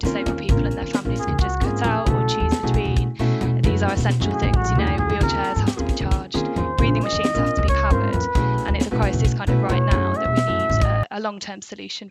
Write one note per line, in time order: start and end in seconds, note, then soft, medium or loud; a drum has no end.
0.03 0.13 D#3 loud
0.03 0.38 A#3 medium
0.03 0.38 C4 medium
0.03 0.38 C#4 medium
0.03 0.38 F4 medium
0.03 0.38 A#4 loud
0.03 closed hi-hat medium
0.26 0.51 D#3 medium
0.26 closed hi-hat medium
0.26 low conga medium
0.49 0.69 A#1 loud
0.49 0.91 A#3 medium
0.49 0.92 C4 medium
0.49 0.92 C#4 medium
0.49 0.91 F4 medium
0.49 0.92 A#4 medium
0.49 kick medium
0.49 closed hi-hat medium
0.49 high conga medium
0.61 low conga soft
0.71 closed hi-hat medium
0.82 1.02 D#3 medium
0.93 snare loud
0.93 closed hi-hat medium
1.05 1.15 A#1 medium
1.05 1.47 A#3 medium
1.05 1.47 C4 medium
1.05 1.47 C#4 medium
1.05 1.47 F4 medium
1.05 1.47 A#4 medium
1.16 1.39 G#4 medium
1.16 snare soft
1.16 closed hi-hat medium
1.27 1.63 C#2 medium
1.27 high conga medium
1.27 low conga medium
1.39 1.67 F#4 medium
1.39 kick loud
1.39 closed hi-hat medium
1.60 1.81 G#2 medium
1.60 1.94 A#3 medium
1.60 1.94 C4 medium
1.60 1.95 C#4 medium
1.60 1.94 F4 medium
1.60 1.95 G#4 medium
1.60 kick medium
1.60 snare soft
1.60 closed hi-hat medium
1.65 1.85 G#4 medium
1.84 1.94 A#1 medium
1.84 2.10 G#4 medium
1.84 closed hi-hat medium
1.84 low conga medium
2.06 2.26 B1 medium
2.06 2.48 A3 medium
2.06 2.48 C#4 medium
2.06 2.48 E4 medium
2.06 2.48 F#4 medium
2.06 2.48 A4 medium
2.06 2.75 A4 medium
2.06 kick medium
2.06 closed hi-hat medium
2.06 high conga medium
2.29 closed hi-hat medium
2.40 2.50 D#2 medium
2.40 low conga medium
2.51 snare loud
2.51 closed hi-hat medium
2.63 2.73 B1 medium
2.63 3.05 A3 medium
2.63 3.05 C#4 medium
2.63 3.04 E4 medium
2.63 3.05 F#4 medium
2.63 3.05 G#4 medium
2.74 kick medium
2.74 closed hi-hat medium
2.85 3.05 B2 medium
2.85 high conga medium
2.85 low conga medium
2.96 kick loud
2.96 closed hi-hat medium
3.19 3.29 B2 loud
3.19 3.53 A3 medium
3.19 3.53 C#4 medium
3.19 3.53 E4 medium
3.19 3.53 F#4 medium
3.19 3.53 A4 loud
3.19 closed hi-hat medium
3.41 3.66 B2 medium
3.41 closed hi-hat medium
3.41 low conga medium
3.63 3.83 F#2 loud
3.63 4.06 A3 medium
3.63 4.06 C#4 medium
3.63 4.06 E4 medium
3.63 4.06 F#4 medium
3.63 4.06 B4 medium
3.63 kick loud
3.63 closed hi-hat medium
3.63 high conga medium
3.87 snare medium
3.87 low conga soft
3.97 4.17 B2 medium
3.97 snare medium
3.97 low conga medium
4.10 snare medium
4.20 4.30 F#2 loud
4.20 4.62 A3 medium
4.20 4.62 C#4 medium
4.20 4.62 E4 medium
4.20 4.62 F#4 medium
4.20 4.62 G#4 medium
4.20 high tom medium
4.31 4.58 G#4 medium
4.31 high tom medium
4.42 4.77 A1 loud
4.42 mid tom medium
4.42 high conga medium
4.42 low conga medium
4.53 4.81 F#4 loud
4.53 kick loud
4.53 mid tom medium
4.53 low conga soft
4.65 mid tom medium
4.75 4.96 D#2 medium
4.75 5.10 A3 medium
4.75 5.10 C#4 medium
4.75 5.10 E4 medium
4.75 5.10 F#4 medium
4.75 5.10 G#4 medium
4.75 mid tom medium
4.75 high conga medium
4.80 4.98 G#4 medium
4.87 floor tom medium
4.87 high conga medium
4.98 5.09 C#2 medium
4.98 5.20 G#4 medium
4.98 floor tom medium
4.98 low conga medium
5.10 floor tom medium
5.10 low conga medium
5.21 5.41 D#2 medium
5.21 5.63 A#3 medium
5.21 5.63 C4 medium
5.21 5.63 C#4 medium
5.21 5.63 F4 medium
5.21 5.63 G#4 medium
5.21 5.86 A#4 medium
5.21 kick loud
5.21 closed hi-hat medium
5.21 crash medium
5.21 high conga medium
5.32 low conga soft
5.44 snare soft
5.44 closed hi-hat medium
5.56 5.65 G#2 medium
5.56 low conga medium
5.67 snare loud
5.67 closed hi-hat medium
5.76 5.88 D#2 medium
5.76 6.18 A#3 medium
5.76 6.19 C4 medium
5.76 6.19 C#4 medium
5.76 6.19 F4 medium
5.76 6.19 G#4 medium
5.89 kick medium
5.89 snare soft
5.89 closed hi-hat medium
6.01 6.20 D#3 medium
6.01 high conga medium
6.01 low conga medium
6.11 kick loud
6.11 snare soft
6.11 closed hi-hat medium
6.34 6.44 D#3 loud
6.34 6.67 A#3 medium
6.34 6.67 C4 medium
6.34 6.67 C#4 medium
6.34 6.67 F4 medium
6.34 6.67 G#4 loud
6.34 closed hi-hat medium
6.56 6.80 D#3 medium
6.56 7.05 C5 medium
6.56 closed hi-hat medium
6.56 low conga medium
6.78 6.98 A#1 loud
6.78 7.20 A#3 medium
6.78 7.20 C4 medium
6.78 7.20 C#4 medium
6.78 7.20 F4 medium
6.78 7.20 G#4 medium
6.78 kick loud
6.78 closed hi-hat medium
6.78 high conga medium
6.91 low conga soft
7.01 7.68 D#5 loud
7.01 snare soft
7.01 closed hi-hat medium
7.13 7.32 D#3 medium
7.13 low conga medium
7.24 snare loud
7.24 closed hi-hat medium
7.34 7.44 A#1 loud
7.34 7.76 A#3 medium
7.34 7.76 C4 medium
7.34 7.76 C#4 medium
7.34 7.76 F4 medium
7.34 7.76 A#4 medium
7.46 closed hi-hat medium
7.57 7.92 C#2 loud
7.57 high conga medium
7.57 low conga medium
7.68 7.94 C#5 loud
7.68 kick loud
7.68 closed hi-hat medium
7.90 8.10 G#2 medium
7.90 8.23 A#3 medium
7.90 8.23 C4 medium
7.90 8.24 C#4 medium
7.90 8.24 F4 medium
7.90 8.24 A#4 medium
7.90 8.11 C5 medium
7.90 kick medium
7.90 closed hi-hat medium
8.12 8.23 F#2 medium
8.12 8.76 B4 medium
8.12 closed hi-hat medium
8.12 low conga medium
8.35 8.55 B1 loud
8.35 8.77 A3 medium
8.35 8.77 C#4 medium
8.35 8.77 E4 medium
8.35 8.77 F#4 medium
8.35 8.77 G#4 medium
8.35 kick loud
8.35 closed hi-hat medium
8.35 high conga medium
8.47 low conga soft
8.58 snare soft
8.58 closed hi-hat medium
8.68 8.79 D#2 medium
8.68 low conga medium
8.80 snare loud
8.80 closed hi-hat medium
8.91 9.01 B1 medium
8.91 9.33 A3 medium
8.91 9.33 C#4 medium
8.91 9.33 E4 medium
8.91 9.33 F#4 medium
8.91 9.33 B4 loud
9.02 kick medium
9.02 snare soft
9.02 closed hi-hat medium
9.13 9.33 B2 medium
9.13 high conga medium
9.13 low conga medium
9.25 kick loud
9.25 closed hi-hat medium
9.47 9.57 B2 loud
9.47 9.81 A3 medium
9.47 9.81 C#4 medium
9.47 9.81 E4 medium
9.47 9.81 F#4 medium
9.47 9.81 B4 loud
9.47 closed hi-hat medium
9.69 9.93 B2 medium
9.69 10.18 C#5 medium
9.69 closed hi-hat medium
9.69 low conga loud
9.91 10.11 F#2 loud
9.91 10.34 A3 medium
9.91 10.34 C#4 medium
9.91 10.34 E4 medium
9.91 10.34 F#4 medium
9.91 10.34 G#4 medium
9.91 kick loud
9.91 closed hi-hat medium
9.91 high conga medium
10.03 low conga soft
10.14 10.85 E5 loud
10.14 closed hi-hat medium
10.14 low conga soft
10.25 10.45 B2 medium
10.25 low conga medium
10.36 snare loud
10.36 closed hi-hat medium
10.47 10.58 F#2 medium
10.47 10.89 A3 medium
10.47 10.90 C#4 medium
10.47 10.89 E4 medium
10.47 10.90 F#4 medium
10.47 10.89 A4 medium
10.59 closed hi-hat medium
10.59 low conga soft
10.70 11.03 A1 loud
10.70 high conga medium
10.70 low conga medium
10.81 11.03 D#5 medium
10.81 kick loud
10.81 closed hi-hat medium
10.92 low conga soft